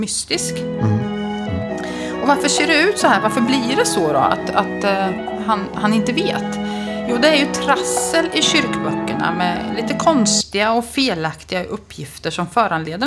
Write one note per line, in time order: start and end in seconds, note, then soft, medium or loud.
0.33 1.64 E2 soft
0.33 1.72 G#3 soft
0.33 0.80 B4 medium
0.57 0.93 B3 soft
0.78 1.15 B4 soft
0.78 1.01 G#5 medium
1.01 1.37 G#4 soft
1.01 1.48 F#5 medium
1.24 1.60 G#5 soft
1.46 1.69 B4 soft
1.46 1.71 E5 medium
1.69 2.98 B1 soft
1.69 3.02 F#3 soft
1.69 2.15 D#5 medium
1.90 2.26 B3 soft
2.14 2.49 B4 soft
2.14 2.36 C#5 medium
2.35 2.71 F#4 medium
2.35 2.78 B4 medium
2.58 2.93 F#5 soft
2.79 3.02 B4 soft
2.79 3.02 D#5 medium
3.00 4.33 C#2 medium
3.00 4.35 E3 medium
3.00 3.46 C#5 medium
3.25 3.60 G#3 medium
3.46 3.83 E5 soft
3.46 3.54 A5 medium
3.69 4.05 G#4 medium
3.69 4.14 G#5 medium
3.91 4.28 E5 soft
4.14 4.37 G#4 soft
4.14 4.39 E5 medium
4.36 5.70 B1 soft
4.36 5.00 F#3 soft
4.36 5.05 D#5 medium
4.59 4.96 B3 soft
4.80 5.18 B4 soft
5.05 5.15 A3 medium
5.05 5.42 F#4 soft
5.05 5.20 E5 medium
5.18 5.28 F#5 medium
5.27 5.51 G#3 soft
5.27 5.33 E5 soft
5.27 5.65 F#5 soft
5.42 5.46 D#5 soft
5.51 5.59 F#3 soft
5.51 5.74 B4 soft
5.51 5.66 C#5 medium
5.64 5.73 A4 soft
5.73 7.04 E2 soft
5.73 7.11 G#3 soft
5.73 6.18 B4 medium
5.96 6.33 B3 soft
6.19 6.55 B4 soft
6.19 6.44 G#5 medium
6.41 6.77 G#4 soft
6.41 6.88 F#5 medium
6.64 7.00 G#5 soft
6.87 7.09 B4 soft
6.87 7.08 E5 medium
7.09 8.38 B1 medium
7.09 7.76 F#3 medium
7.09 7.52 D#5 medium
7.30 7.66 B3 soft
7.53 7.88 B4 soft
7.53 7.62 C#5 medium
7.75 8.42 F#3 medium
7.75 8.11 F#4 medium
7.75 8.22 B4 medium
7.97 8.33 F#5 medium
8.19 8.42 B4 soft
8.19 8.42 D#5 medium
8.42 9.07 C#2 medium
8.42 9.10 E3 medium
8.42 8.86 C#5 medium
8.63 8.99 G#3 soft
8.87 9.07 E4 soft
8.87 9.07 E5 soft
8.87 8.95 A5 medium
9.08 9.76 B1 medium
9.08 9.82 A3 medium
9.08 9.57 G#5 medium
9.33 9.70 A3 soft
9.55 9.76 D#4 soft
9.55 9.76 B4 soft
9.55 9.79 F#5 medium
9.78 10.41 E2 soft
9.78 10.41 G#3 soft
9.78 10.41 E5 medium
10.03 10.40 G#3 soft
10.27 10.41 B4 soft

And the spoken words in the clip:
mystisk. Och varför ser det ut så här? Varför blir det så då, att, att eh, han, han inte vet? Jo, det är ju trassel i kyrkböckerna med lite konstiga och felaktiga uppgifter som föranleder